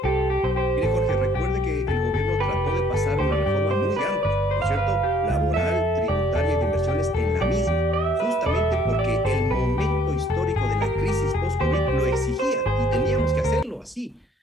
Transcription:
0.04 0.37 C2 loud
0.04 0.45 G4 medium
0.04 0.30 A4 medium
0.30 0.55 G4 medium
0.43 0.77 B1 medium
0.43 0.49 C5 medium
0.56 0.83 G4 medium
0.56 1.32 C5 medium
0.83 1.05 A1 loud
0.83 1.08 A4 medium
1.09 1.32 G1 loud
1.09 1.34 G4 medium
1.35 1.90 B1 medium
1.35 1.85 G4 medium
1.88 2.11 F1 medium
1.88 2.13 A4 medium
2.14 2.48 G1 loud
2.14 2.41 A4 loud
2.40 2.66 G4 medium
2.40 3.18 B4 medium
2.54 2.87 F1 loud
2.67 2.94 G4 medium
2.93 3.16 G1 medium
2.93 3.19 A4 medium
3.19 3.42 D2 loud
3.19 3.45 G4 medium
3.19 3.32 C5 medium
3.32 3.70 D5 medium
3.46 3.91 G2 medium
3.46 3.96 G4 medium
3.71 3.96 C5 loud
3.96 4.22 B4 medium
3.96 4.24 D5 medium
4.23 4.58 G1 loud
4.23 4.51 B4 medium
4.23 4.61 D5 medium
4.51 4.77 C5 medium
4.62 5.03 G1 medium
4.62 4.74 F5 loud
4.75 5.04 B4 medium
4.75 5.53 F5 loud
5.03 5.31 F1 loud
5.03 5.30 G4 medium
5.30 5.52 D2 loud
5.30 5.57 F4 medium
5.54 6.01 F2 medium
5.54 6.06 A4 medium
5.54 6.08 E5 medium
6.08 6.31 F1 medium
6.08 6.35 G4 medium
6.08 7.10 D5 medium
6.35 6.69 E1 loud
6.35 6.62 A4 medium
6.62 6.87 G4 medium
6.75 7.08 F1 medium
6.88 7.14 G4 medium
7.14 7.37 E1 loud
7.14 7.40 A4 medium
7.41 7.63 B1 loud
7.41 7.66 G4 medium
7.41 7.90 D5 medium
7.67 8.12 E2 medium
7.67 8.16 G4 medium
7.93 8.45 E5 loud
8.20 8.46 B4 medium
8.46 8.79 E1 loud
8.46 8.72 A4 medium
8.46 8.92 E5 loud
8.72 8.97 G4 medium
8.85 9.19 A1 loud
8.93 8.98 E5 medium
8.99 9.25 G4 medium
8.99 9.23 D5 medium
9.24 9.47 G1 loud
9.24 9.51 A4 medium
9.24 9.32 C5 medium
9.51 9.73 B1 loud
9.51 9.77 G4 medium
9.51 10.00 B4 medium
9.77 10.22 D2 medium
9.77 10.27 G4 medium
10.30 10.52 F1 medium
10.30 10.56 A4 medium
10.56 10.89 G#1 loud
10.56 10.82 G#4 medium
10.82 11.07 G4 medium
10.82 11.31 A#4 loud
10.95 11.29 G1 loud
11.08 11.34 G4 medium
11.34 11.57 F1 loud
11.34 11.60 G#4 medium
11.60 11.83 D#2 loud
11.60 11.86 G4 medium
11.60 11.73 C5 loud
11.73 11.88 D5 loud
11.87 12.32 C2 medium
11.87 12.36 G4 medium
11.87 12.14 C5 medium
12.12 12.20 A#4 medium
12.39 12.66 C5 medium
12.66 12.99 G#1 loud
12.66 12.92 G#4 medium
12.66 13.63 C5 medium
12.92 13.18 G4 medium
13.05 13.16 G1 medium
13.18 13.40 D#2 loud
13.18 13.44 C5 medium
13.44 13.63 D2 medium
13.44 13.63 A#4 medium

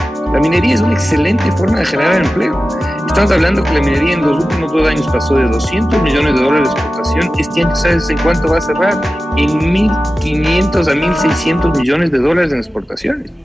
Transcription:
0.00 1.64 D3 medium
0.00 1.64 A3 medium
0.00 0.59 C4 medium
0.00 6.17 C4 medium
0.00 0.26 D4 loud
0.00 1.64 F#4 medium
0.00 2.24 F#4 medium
0.00 1.11 A4 medium
0.00 1.65 D5 medium
0.15 cabasa soft
0.26 0.38 A1 loud
0.26 0.54 D4 medium
0.26 muted conga soft
0.42 muted conga soft
0.42 cabasa medium
0.55 1.63 F#2 medium
0.55 0.82 D4 medium
0.55 kick loud
0.55 cabasa medium
0.70 high conga medium
0.70 low conga medium
0.70 cabasa soft
0.83 1.39 D4 loud
0.99 low conga medium
0.99 cabasa medium
1.11 3.37 A4 medium
1.11 kick loud
1.11 cabasa medium
1.28 high conga medium
1.28 cabasa soft
1.39 1.67 D4 medium
1.39 clap medium
1.39 high conga medium
1.57 cabasa medium
1.68 1.80 C2 medium
1.68 6.17 D#3 medium
1.68 3.92 G3 medium
1.68 10.69 A#3 medium
1.68 2.02 D4 medium
1.68 6.17 C5 medium
1.68 kick loud
1.68 cabasa medium
1.85 cabasa soft
1.96 2.59 D#4 loud
2.13 high conga medium
2.13 cabasa medium
2.24 4.50 F#4 medium
2.24 kick loud
2.24 clap medium
2.24 cabasa medium
2.42 cabasa soft
2.53 2.65 G1 loud
2.53 2.81 D4 medium
2.53 muted conga soft
2.69 muted conga soft
2.69 cabasa medium
2.81 3.15 D4 medium
2.81 kick loud
2.81 cabasa soft
2.97 high conga medium
2.97 low conga medium
2.97 cabasa soft
3.09 3.90 C2 loud
3.09 3.72 D#4 loud
3.26 high conga medium
3.26 cabasa medium
3.38 6.30 A4 medium
3.38 kick loud
3.38 cabasa medium
3.55 cabasa soft
3.66 3.94 D4 medium
3.66 clap medium
3.82 high conga medium
3.82 low conga medium
3.82 cabasa medium
3.94 4.07 C2 medium
3.94 4.28 D4 medium
3.94 6.18 F#4 medium
3.94 kick loud
3.94 cabasa medium
4.12 cabasa soft
4.22 4.85 D#4 medium
4.39 high conga medium
4.39 cabasa medium
4.50 5.35 F#4 medium
4.50 kick loud
4.50 clap medium
4.50 cabasa medium
4.68 cabasa soft
4.79 4.91 G1 loud
4.79 5.07 D4 medium
4.79 muted conga soft
4.96 muted conga soft
4.96 cabasa medium
5.07 5.35 D#2 medium
5.07 5.63 D4 medium
5.07 kick loud
5.07 cabasa soft
5.23 high conga medium
5.23 low conga medium
5.23 cabasa soft
5.35 5.66 C2 medium
5.35 6.77 F#4 medium
5.52 low conga medium
5.52 cabasa medium
5.64 5.94 D#2 medium
5.64 6.20 D4 medium
5.64 kick loud
5.64 cabasa medium
5.80 high conga medium
5.80 cabasa soft
5.92 6.15 G1 medium
5.92 10.36 A3 medium
5.92 clap medium
6.08 8.72 C5 medium
6.08 cabasa medium
6.20 6.33 G1 medium
6.20 10.69 D3 medium
6.20 10.69 G3 medium
6.20 6.48 D4 medium
6.20 kick medium
6.20 cabasa soft
6.37 closed hi-hat soft
6.37 cabasa soft
6.49 6.65 D4 medium
6.65 7.05 D4 medium
6.65 closed hi-hat soft
6.65 high conga medium
6.65 cabasa medium
6.77 9.03 F#4 medium
6.77 kick medium
6.77 clap medium
6.77 cabasa medium
6.93 closed hi-hat soft
6.93 cabasa soft
7.05 7.18 D2 loud
7.05 7.62 D4 medium
7.05 muted conga soft
7.21 closed hi-hat medium
7.21 muted conga soft
7.21 cabasa medium
7.34 kick loud
7.34 cabasa soft
7.50 high conga medium
7.50 low conga medium
7.50 cabasa soft
7.62 8.42 G1 loud
7.62 8.18 D4 loud
7.78 closed hi-hat medium
7.78 high conga medium
7.78 cabasa medium
7.90 10.16 A4 medium
7.90 kick loud
7.90 cabasa soft
8.07 cabasa soft
8.18 8.47 D4 medium
8.18 clap medium
8.34 closed hi-hat medium
8.34 high conga medium
8.34 low conga medium
8.34 cabasa medium
8.47 8.59 G1 medium
8.47 8.75 D4 medium
8.47 10.71 F#4 medium
8.47 kick loud
8.47 cabasa soft
8.63 closed hi-hat soft
8.63 cabasa soft
8.75 8.91 D4 medium
8.91 9.31 D4 medium
8.91 closed hi-hat soft
8.91 high conga medium
8.91 cabasa medium
9.04 11.30 F#4 medium
9.04 kick medium
9.04 clap medium
9.04 cabasa medium
9.20 closed hi-hat soft
9.20 cabasa soft
9.31 9.44 D2 loud
9.31 9.88 D4 medium
9.31 muted conga soft
9.48 closed hi-hat soft
9.48 muted conga soft
9.48 cabasa medium
9.60 10.69 A#1 medium
9.60 kick loud
9.60 cabasa soft
9.76 high conga medium
9.76 low conga medium
9.76 cabasa soft
9.88 10.44 D4 medium
10.05 closed hi-hat medium
10.05 low conga medium
10.05 cabasa medium
10.17 11.84 A4 medium
10.17 kick loud
10.17 cabasa soft
10.32 high conga medium
10.32 cabasa soft
10.45 10.73 D4 medium
10.45 clap medium
10.45 high conga medium
10.61 closed hi-hat medium
10.61 cabasa medium
10.73 10.86 D#2 medium
10.73 11.84 D#3 medium
10.73 11.84 G3 medium
10.73 11.84 A#3 medium
10.73 11.08 D4 medium
10.73 11.84 D5 medium
10.73 kick medium
10.73 cabasa soft
10.90 closed hi-hat soft
10.90 cabasa soft
11.02 11.24 D#4 loud
11.17 11.58 D4 loud
11.17 closed hi-hat medium
11.17 high conga medium
11.17 cabasa medium
11.30 11.84 F#4 medium
11.30 kick loud
11.30 clap medium
11.30 cabasa soft
11.46 closed hi-hat soft
11.46 cabasa soft
11.58 11.71 A#1 loud
11.58 11.84 D4 medium
11.58 muted conga medium
11.74 closed hi-hat medium
11.74 muted conga medium
11.74 cabasa medium

